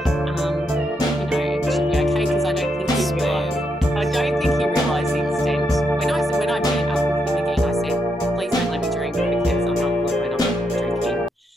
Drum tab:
HH |xxxxxxxxxxxx|xxxxxxxxxxxx|xxxxxxxxxxxx|
SD |---o-----o--|---o-----o--|---o-----o--|
BD |o-----o-----|o-o---o-----|o-----o-----|